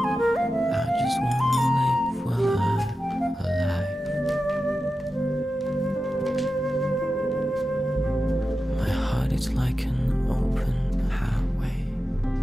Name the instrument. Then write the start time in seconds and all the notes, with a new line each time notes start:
flute
0.04 G#5
0.18 A#4
0.36 F5
0.51 E5
0.86 F5
1.05 G5
1.21 G#5
1.40 C6
1.58 A#5
2.37 G4
2.59 A#5
2.77 G#5
3.00 G5
3.21 F5
3.44 D#5
3.64 D5
5.13 C5